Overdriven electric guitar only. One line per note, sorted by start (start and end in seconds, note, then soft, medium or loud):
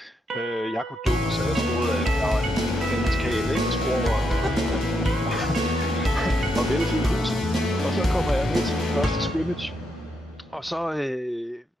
1.07 1.31 E3 medium
1.31 2.57 E3 medium
1.57 2.81 B3 medium
1.82 2.30 C#4 medium
2.06 3.06 A4 medium
2.31 3.07 C#4 medium
2.57 3.06 E3 medium
2.81 3.56 B3 medium
3.06 3.30 E3 medium
3.32 4.54 E3 medium
3.56 5.55 B3 medium
3.81 4.29 E4 medium
4.06 4.81 G#4 medium
4.30 4.81 E4 medium
4.56 4.79 E3 medium
4.81 5.04 E3 medium
5.05 5.29 E3 medium
5.30 6.54 E3 medium
5.55 6.81 B3 medium
5.81 6.30 C#4 medium
6.06 8.04 A4 medium
6.31 7.05 C#4 medium
6.56 7.05 E3 medium
6.81 7.05 B3 medium
7.05 7.29 A3 medium
7.30 7.53 A3 medium
7.54 8.53 A3 medium
7.79 8.27 D4 medium
8.04 9.04 F#4 medium
8.28 9.03 D4 medium
8.54 8.78 A3 medium
8.79 9.03 A3 medium
9.04 9.23 E3 medium
9.04 9.24 A3 medium
9.04 9.24 C#4 loud